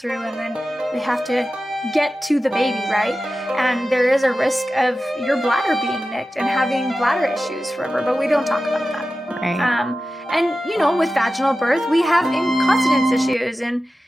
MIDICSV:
0, 0, Header, 1, 5, 480
1, 0, Start_track
1, 0, Tempo, 975610
1, 280, Time_signature, 2, 2, 24, 8
1, 2206, Tempo, 960000
1, 4606, Tempo, 986842
1, 5566, Tempo, 956938
1, 6607, End_track
2, 0, Start_track
2, 0, Title_t, "Erhu"
2, 0, Program_c, 0, 110
2, 35, Note_on_c, 0, 72, 79
2, 150, Note_on_c, 0, 75, 78
2, 157, Note_off_c, 0, 72, 0
2, 269, Note_off_c, 0, 75, 0
2, 272, Note_on_c, 0, 75, 89
2, 389, Note_on_c, 0, 72, 77
2, 397, Note_off_c, 0, 75, 0
2, 508, Note_on_c, 0, 75, 85
2, 515, Note_off_c, 0, 72, 0
2, 635, Note_on_c, 0, 79, 88
2, 642, Note_off_c, 0, 75, 0
2, 752, Note_off_c, 0, 79, 0
2, 755, Note_on_c, 0, 79, 93
2, 1099, Note_off_c, 0, 79, 0
2, 1239, Note_on_c, 0, 79, 105
2, 1486, Note_on_c, 0, 77, 90
2, 1493, Note_off_c, 0, 79, 0
2, 1609, Note_on_c, 0, 75, 81
2, 1616, Note_off_c, 0, 77, 0
2, 1723, Note_on_c, 0, 72, 95
2, 1730, Note_off_c, 0, 75, 0
2, 2081, Note_off_c, 0, 72, 0
2, 2084, Note_on_c, 0, 72, 95
2, 2429, Note_off_c, 0, 72, 0
2, 2461, Note_on_c, 0, 75, 89
2, 2579, Note_on_c, 0, 77, 96
2, 2587, Note_off_c, 0, 75, 0
2, 2700, Note_on_c, 0, 79, 110
2, 2708, Note_off_c, 0, 77, 0
2, 3055, Note_off_c, 0, 79, 0
2, 3174, Note_on_c, 0, 79, 102
2, 3414, Note_on_c, 0, 77, 90
2, 3421, Note_off_c, 0, 79, 0
2, 3526, Note_on_c, 0, 75, 85
2, 3533, Note_off_c, 0, 77, 0
2, 3649, Note_on_c, 0, 72, 87
2, 3656, Note_off_c, 0, 75, 0
2, 3890, Note_on_c, 0, 75, 94
2, 3897, Note_off_c, 0, 72, 0
2, 4849, Note_off_c, 0, 75, 0
2, 5058, Note_on_c, 0, 79, 52
2, 5099, Note_on_c, 0, 77, 79
2, 5106, Note_off_c, 0, 79, 0
2, 5339, Note_on_c, 0, 79, 92
2, 5347, Note_off_c, 0, 77, 0
2, 5816, Note_off_c, 0, 79, 0
2, 5819, Note_on_c, 0, 82, 98
2, 6061, Note_on_c, 0, 84, 116
2, 6069, Note_off_c, 0, 82, 0
2, 6607, Note_off_c, 0, 84, 0
2, 6607, End_track
3, 0, Start_track
3, 0, Title_t, "Xiao"
3, 0, Program_c, 1, 77
3, 42, Note_on_c, 1, 72, 63
3, 132, Note_on_c, 1, 77, 46
3, 139, Note_off_c, 1, 72, 0
3, 152, Note_on_c, 1, 75, 69
3, 160, Note_off_c, 1, 77, 0
3, 241, Note_off_c, 1, 75, 0
3, 244, Note_on_c, 1, 77, 55
3, 267, Note_on_c, 1, 75, 65
3, 275, Note_off_c, 1, 77, 0
3, 720, Note_on_c, 1, 82, 54
3, 728, Note_off_c, 1, 75, 0
3, 753, Note_on_c, 1, 79, 68
3, 761, Note_off_c, 1, 82, 0
3, 1118, Note_off_c, 1, 79, 0
3, 1203, Note_on_c, 1, 82, 60
3, 1231, Note_on_c, 1, 79, 82
3, 1238, Note_off_c, 1, 82, 0
3, 1600, Note_on_c, 1, 75, 75
3, 1608, Note_off_c, 1, 79, 0
3, 1628, Note_on_c, 1, 77, 61
3, 1635, Note_off_c, 1, 75, 0
3, 1662, Note_on_c, 1, 75, 75
3, 1669, Note_off_c, 1, 77, 0
3, 1721, Note_on_c, 1, 72, 76
3, 1729, Note_off_c, 1, 75, 0
3, 2074, Note_off_c, 1, 72, 0
3, 2077, Note_on_c, 1, 72, 80
3, 2666, Note_off_c, 1, 72, 0
3, 2687, Note_on_c, 1, 79, 90
3, 3028, Note_off_c, 1, 79, 0
3, 3161, Note_on_c, 1, 79, 85
3, 3404, Note_on_c, 1, 77, 87
3, 3412, Note_off_c, 1, 79, 0
3, 3648, Note_on_c, 1, 72, 67
3, 3656, Note_off_c, 1, 77, 0
3, 3682, Note_on_c, 1, 70, 57
3, 3690, Note_off_c, 1, 72, 0
3, 3705, Note_on_c, 1, 72, 69
3, 3712, Note_off_c, 1, 70, 0
3, 3882, Note_on_c, 1, 75, 77
3, 3890, Note_off_c, 1, 72, 0
3, 4845, Note_off_c, 1, 75, 0
3, 5059, Note_on_c, 1, 79, 44
3, 5082, Note_on_c, 1, 77, 65
3, 5090, Note_off_c, 1, 79, 0
3, 5325, Note_on_c, 1, 79, 79
3, 5332, Note_off_c, 1, 77, 0
3, 5807, Note_on_c, 1, 82, 84
3, 5814, Note_off_c, 1, 79, 0
3, 6041, Note_on_c, 1, 84, 88
3, 6048, Note_off_c, 1, 82, 0
3, 6607, Note_off_c, 1, 84, 0
3, 6607, End_track
4, 0, Start_track
4, 0, Title_t, "Pipa"
4, 0, Program_c, 2, 105
4, 47, Note_on_c, 2, 60, 63
4, 155, Note_off_c, 2, 60, 0
4, 163, Note_on_c, 2, 63, 65
4, 267, Note_off_c, 2, 63, 0
4, 273, Note_on_c, 2, 63, 75
4, 386, Note_off_c, 2, 63, 0
4, 393, Note_on_c, 2, 60, 64
4, 506, Note_off_c, 2, 60, 0
4, 514, Note_on_c, 2, 63, 65
4, 739, Note_off_c, 2, 63, 0
4, 754, Note_on_c, 2, 67, 74
4, 1099, Note_off_c, 2, 67, 0
4, 1242, Note_on_c, 2, 67, 84
4, 1585, Note_off_c, 2, 67, 0
4, 1593, Note_on_c, 2, 63, 70
4, 1710, Note_off_c, 2, 63, 0
4, 1717, Note_on_c, 2, 60, 74
4, 2063, Note_off_c, 2, 60, 0
4, 2083, Note_on_c, 2, 60, 76
4, 2669, Note_off_c, 2, 60, 0
4, 2683, Note_on_c, 2, 67, 82
4, 2716, Note_off_c, 2, 67, 0
4, 2722, Note_on_c, 2, 67, 62
4, 2755, Note_off_c, 2, 67, 0
4, 2761, Note_on_c, 2, 67, 62
4, 2790, Note_off_c, 2, 67, 0
4, 2796, Note_on_c, 2, 67, 53
4, 2821, Note_off_c, 2, 67, 0
4, 2827, Note_on_c, 2, 67, 53
4, 2863, Note_off_c, 2, 67, 0
4, 2869, Note_on_c, 2, 67, 51
4, 2894, Note_off_c, 2, 67, 0
4, 2900, Note_on_c, 2, 67, 60
4, 2931, Note_off_c, 2, 67, 0
4, 2937, Note_on_c, 2, 67, 53
4, 2968, Note_off_c, 2, 67, 0
4, 2974, Note_on_c, 2, 67, 70
4, 3012, Note_off_c, 2, 67, 0
4, 3162, Note_on_c, 2, 67, 90
4, 3505, Note_off_c, 2, 67, 0
4, 3513, Note_on_c, 2, 63, 73
4, 3632, Note_off_c, 2, 63, 0
4, 3646, Note_on_c, 2, 60, 76
4, 3869, Note_off_c, 2, 60, 0
4, 3886, Note_on_c, 2, 63, 76
4, 3907, Note_off_c, 2, 63, 0
4, 3913, Note_on_c, 2, 63, 52
4, 3948, Note_off_c, 2, 63, 0
4, 3954, Note_on_c, 2, 63, 58
4, 3987, Note_off_c, 2, 63, 0
4, 3993, Note_on_c, 2, 63, 50
4, 4026, Note_off_c, 2, 63, 0
4, 4032, Note_on_c, 2, 63, 53
4, 4058, Note_off_c, 2, 63, 0
4, 4064, Note_on_c, 2, 63, 46
4, 4093, Note_off_c, 2, 63, 0
4, 4099, Note_on_c, 2, 63, 51
4, 4132, Note_off_c, 2, 63, 0
4, 4138, Note_on_c, 2, 63, 46
4, 4168, Note_off_c, 2, 63, 0
4, 4174, Note_on_c, 2, 63, 53
4, 4210, Note_off_c, 2, 63, 0
4, 4218, Note_on_c, 2, 63, 45
4, 4247, Note_off_c, 2, 63, 0
4, 4253, Note_on_c, 2, 63, 53
4, 4282, Note_off_c, 2, 63, 0
4, 4288, Note_on_c, 2, 63, 43
4, 4311, Note_off_c, 2, 63, 0
4, 4317, Note_on_c, 2, 63, 52
4, 4355, Note_off_c, 2, 63, 0
4, 4362, Note_on_c, 2, 63, 45
4, 4390, Note_off_c, 2, 63, 0
4, 4396, Note_on_c, 2, 63, 55
4, 4431, Note_off_c, 2, 63, 0
4, 4438, Note_on_c, 2, 63, 46
4, 4469, Note_off_c, 2, 63, 0
4, 4475, Note_on_c, 2, 63, 56
4, 4508, Note_off_c, 2, 63, 0
4, 4517, Note_on_c, 2, 63, 46
4, 4548, Note_off_c, 2, 63, 0
4, 4616, Note_on_c, 2, 63, 58
4, 4835, Note_off_c, 2, 63, 0
4, 5096, Note_on_c, 2, 65, 67
4, 5316, Note_off_c, 2, 65, 0
4, 5343, Note_on_c, 2, 65, 65
4, 5426, Note_off_c, 2, 65, 0
4, 5426, Note_on_c, 2, 66, 65
4, 5479, Note_off_c, 2, 66, 0
4, 5479, Note_on_c, 2, 67, 65
4, 5800, Note_off_c, 2, 67, 0
4, 5820, Note_on_c, 2, 70, 78
4, 6040, Note_off_c, 2, 70, 0
4, 6063, Note_on_c, 2, 72, 84
4, 6607, Note_off_c, 2, 72, 0
4, 6607, End_track
5, 0, Start_track
5, 0, Title_t, "Hammered dulcimer"
5, 0, Program_c, 3, 15
5, 269, Note_on_c, 3, 51, 54
5, 1233, Note_on_c, 3, 55, 57
5, 1719, Note_off_c, 3, 51, 0
5, 2687, Note_off_c, 3, 55, 0
5, 3162, Note_on_c, 3, 55, 64
5, 3872, Note_on_c, 3, 51, 63
5, 4127, Note_on_c, 3, 58, 44
5, 4364, Note_on_c, 3, 63, 51
5, 4603, Note_on_c, 3, 65, 46
5, 4604, Note_off_c, 3, 55, 0
5, 5088, Note_off_c, 3, 58, 0
5, 5321, Note_off_c, 3, 51, 0
5, 5322, Note_on_c, 3, 55, 61
5, 5328, Note_off_c, 3, 63, 0
5, 5566, Note_off_c, 3, 65, 0
5, 6042, Note_on_c, 3, 48, 64
5, 6163, Note_off_c, 3, 55, 0
5, 6169, Note_on_c, 3, 55, 43
5, 6288, Note_on_c, 3, 60, 52
5, 6405, Note_on_c, 3, 63, 44
5, 6533, Note_on_c, 3, 67, 45
5, 6607, Note_off_c, 3, 48, 0
5, 6607, Note_off_c, 3, 55, 0
5, 6607, Note_off_c, 3, 60, 0
5, 6607, Note_off_c, 3, 63, 0
5, 6607, Note_off_c, 3, 67, 0
5, 6607, End_track
0, 0, End_of_file